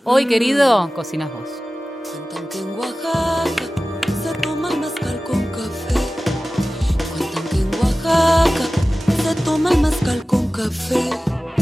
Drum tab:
RD |----------------|----------------|----------------|----------------|
SD |----------------|----------------|----------------|----------------|
BD |----------------|----------------|----------------|----------------|

RD |x-x-x-x-x-x-x-x-|x-x-x-x-x-x-xxxx|x-x-x-x-x-x-x-x-|
SD |-o-ooooo----o---|-o--o----oo-oooo|-o-ooooo----o---|
BD |o---------oo----|--o--o-----o----|o---------oo----|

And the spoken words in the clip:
Hoy, Mm. querido, cocinas vos. Cuentan que en Oaxaca se toma el mezcal con café. Cuentan que en Oaxaca se toma el mezcal con café.